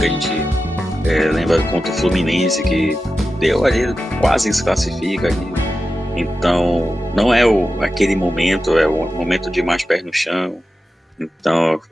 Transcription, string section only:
0.00 1.27 F#4 loud
0.00 1.27 F#5 loud
1.57 1.68 E4 loud
1.57 1.68 E5 loud
1.84 1.95 C#4 medium
1.84 1.95 C#5 medium
2.37 2.88 C#4 medium
2.37 2.88 C#5 loud
5.56 9.75 C#4 medium
5.56 9.75 A4 medium
5.56 9.75 E5 medium

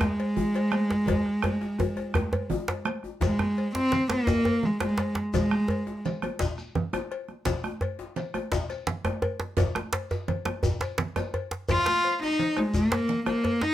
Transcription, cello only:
0.02 2.86 G#3 loud
3.22 3.71 G#3 loud
3.76 4.08 C4 loud
4.12 4.67 A#3 loud
4.65 4.82 G#3 medium
4.83 5.15 G#3 medium
5.35 6.01 G#3 medium
11.71 12.19 F4 loud
12.23 12.59 D#4 loud
12.58 12.77 G#3 medium
12.75 13.26 A#3 loud
13.26 13.63 A#3 medium
13.62 13.73 D#4 loud

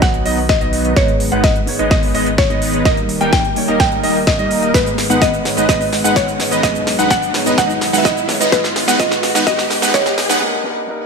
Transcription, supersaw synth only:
0.00 0.23 F#3 medium
0.00 0.23 B3 medium
0.00 0.23 D#4 medium
0.00 0.23 B4 medium
0.00 0.23 D#5 medium
0.26 0.39 F#3 medium
0.26 0.39 B3 medium
0.26 0.39 D#4 medium
0.26 0.39 B4 medium
0.26 0.39 D#5 loud
0.61 0.94 F#3 medium
0.61 0.94 B3 medium
0.61 0.94 D#4 medium
0.61 0.94 B4 medium
0.61 0.94 D#5 medium
0.96 1.10 G#3 medium
0.96 1.10 B3 medium
0.96 1.10 D#4 medium
0.96 1.10 B4 medium
0.96 1.10 D#5 medium
1.32 1.54 G#3 loud
1.32 1.54 B3 medium
1.32 1.54 D#4 medium
1.32 1.54 B4 medium
1.32 1.54 F#5 loud
1.79 2.12 G#3 medium
1.79 2.12 B3 medium
1.79 2.12 D#4 medium
1.79 2.12 B4 medium
1.79 2.12 D#5 medium
2.14 2.28 G#3 medium
2.14 2.28 B3 medium
2.14 2.28 D#4 medium
2.14 2.28 B4 medium
2.14 2.28 D#5 loud
2.50 2.83 G#3 medium
2.50 2.83 B3 medium
2.50 2.83 D#4 medium
2.50 2.83 B4 medium
2.50 2.83 D#5 loud
2.85 2.99 G3 medium
2.85 2.99 A#3 medium
2.85 2.99 D#4 medium
2.85 2.99 A#4 medium
2.85 2.99 D#5 medium
3.21 3.43 G3 loud
3.21 3.43 A#3 medium
3.21 3.43 D#4 medium
3.21 3.43 A#4 medium
3.21 3.43 G5 loud
3.68 4.01 G3 medium
3.68 4.01 A#3 medium
3.68 4.01 D#4 medium
3.68 4.01 A#4 medium
3.68 4.01 D#5 medium
4.04 4.17 G3 medium
4.04 4.17 A#3 medium
4.04 4.17 D#4 medium
4.04 4.17 A#4 medium
4.04 4.17 D#5 loud
4.39 4.72 G3 medium
4.39 4.72 A#3 medium
4.39 4.72 D#4 medium
4.39 4.72 A#4 medium
4.39 4.72 D#5 loud
4.74 4.88 G#3 medium
4.74 4.88 B3 medium
4.74 4.88 D#4 medium
4.74 4.88 B4 medium
4.74 4.88 D#5 medium
5.10 5.31 G#3 medium
5.10 5.31 B3 medium
5.10 5.31 D#4 medium
5.10 5.31 B4 medium
5.10 5.31 F#5 loud
5.57 5.67 G#3 medium
5.57 5.67 B3 medium
5.57 5.67 D#4 medium
5.57 5.67 B4 medium
5.57 5.67 D#5 medium
5.69 5.82 G#3 medium
5.69 5.82 B3 medium
5.69 5.82 D#4 medium
5.69 5.82 B4 medium
5.69 5.82 D#5 medium
6.04 6.26 G#3 medium
6.04 6.26 B3 medium
6.04 6.26 D#4 medium
6.04 6.26 B4 medium
6.04 6.26 F#5 loud
6.52 6.61 G#3 medium
6.52 6.61 B3 medium
6.52 6.61 D#4 medium
6.52 6.61 B4 medium
6.52 6.61 D#5 medium
6.63 6.77 G#3 medium
6.63 6.77 B3 medium
6.63 6.77 D#4 medium
6.63 6.77 B4 medium
6.63 6.77 D#5 medium
6.99 7.20 G#3 medium
6.99 7.20 B3 medium
6.99 7.20 D#4 medium
6.99 7.20 B4 medium
6.99 7.20 F#5 loud
7.46 7.56 G#3 medium
7.46 7.56 B3 medium
7.46 7.56 D#4 medium
7.46 7.56 B4 medium
7.46 7.56 D#5 medium
7.58 7.71 G#3 medium
7.58 7.71 B3 medium
7.58 7.71 D#4 medium
7.58 7.71 B4 medium
7.58 7.71 D#5 medium
7.93 8.15 G#3 medium
7.93 8.15 B3 medium
7.93 8.15 D#4 medium
7.93 8.15 B4 medium
7.93 8.15 F#5 loud
8.40 8.50 G#3 medium
8.40 8.50 B3 medium
8.40 8.50 D#4 medium
8.40 8.50 B4 medium
8.40 8.50 D#5 loud
8.52 8.66 G#3 medium
8.52 8.66 B3 medium
8.52 8.66 D#4 medium
8.52 8.66 B4 medium
8.52 8.66 D#5 medium
8.88 8.98 G#3 loud
8.88 8.98 B3 medium
8.88 8.98 D#4 medium
8.88 8.98 B4 medium
8.88 8.98 F#5 loud
9.00 9.13 G#3 medium
9.00 9.13 B3 medium
9.00 9.13 D#4 medium
9.00 9.13 B4 medium
9.00 9.13 D#5 loud
9.35 9.45 G#3 loud
9.35 9.45 B3 medium
9.35 9.45 D#4 medium
9.35 9.45 B4 medium
9.35 9.45 F#5 loud
9.47 9.60 G#3 medium
9.47 9.60 B3 medium
9.47 9.60 D#4 medium
9.47 9.60 B4 medium
9.47 9.60 D#5 loud
9.82 9.92 G#3 loud
9.82 9.92 B3 medium
9.82 9.92 D#4 medium
9.82 9.92 B4 medium
9.82 9.92 F#5 loud
9.94 10.08 G#3 medium
9.94 10.08 B3 medium
9.94 10.08 D#4 medium
9.94 10.08 B4 medium
9.94 10.08 D#5 medium
10.29 10.39 G#3 loud
10.29 10.39 B3 loud
10.29 10.39 D#4 medium
10.29 10.39 B4 medium
10.29 10.39 F#5 loud

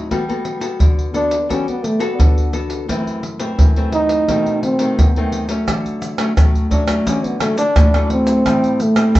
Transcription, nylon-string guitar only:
0.11 0.77 G3 medium
0.11 0.22 B3 medium
0.11 0.23 F#4 medium
0.11 0.23 A4 medium
0.29 0.58 B3 medium
0.29 0.58 F#4 medium
0.29 0.58 A4 medium
0.60 1.08 B3 medium
0.60 1.09 F#4 medium
0.60 1.09 A4 medium
0.79 1.46 D3 medium
1.14 1.35 B3 medium
1.14 1.35 F#4 soft
1.14 1.35 A4 medium
1.49 2.16 G3 medium
1.49 1.82 B3 medium
1.49 1.82 F#4 soft
1.49 1.83 A4 medium
1.99 2.47 B3 medium
1.99 2.48 F#4 medium
1.99 2.48 A4 medium
2.19 2.85 D3 medium
2.53 2.86 B3 medium
2.53 2.86 F#4 soft
2.53 2.86 A4 medium
2.88 3.55 F#2 medium
2.88 3.22 E3 medium
2.88 3.22 A3 medium
2.88 3.22 C4 medium
3.39 3.70 E3 medium
3.39 3.70 A3 medium
3.39 3.70 C4 medium
3.59 4.25 F#2 medium
3.77 4.23 E3 medium
3.77 4.23 A3 medium
3.77 4.23 C4 medium
4.28 4.95 B2 medium
4.28 4.75 D#3 medium
4.28 4.75 A3 medium
4.28 4.75 C4 medium
4.79 5.09 D#3 medium
4.79 5.09 A3 medium
4.79 5.10 C4 medium
4.99 5.64 F#2 medium
5.17 5.45 D#3 medium
5.17 5.45 A3 medium
5.17 5.46 C4 medium
5.49 6.14 F#3 medium
5.49 6.14 A3 medium
5.49 6.14 C#4 medium
5.68 6.34 D3 medium
6.18 6.31 F#3 medium
6.18 6.31 A3 medium
6.18 6.31 C#4 medium
6.37 7.03 A2 medium
6.37 6.66 F#3 medium
6.37 6.67 A3 medium
6.37 6.67 C#4 medium
6.71 6.82 F#3 medium
6.71 6.82 A3 soft
6.71 6.82 C#4 medium
6.87 7.35 F#3 medium
6.87 7.35 A3 medium
6.87 7.35 C#4 medium
7.06 7.72 D3 medium
7.40 7.61 F#3 medium
7.40 7.61 A3 medium
7.40 7.62 C#4 medium
7.76 8.42 A2 medium
7.76 7.86 F#3 medium
7.76 7.87 A3 medium
7.76 7.87 C#4 medium
7.94 8.40 F#3 medium
7.94 8.41 A3 medium
7.94 8.41 C#4 medium
8.46 9.12 A2 medium
8.46 8.78 G3 medium
8.46 8.78 C4 medium
8.46 8.79 E4 medium
8.96 9.19 G3 medium
8.96 9.19 C4 medium
8.96 9.19 E4 medium
9.15 9.19 E3 medium

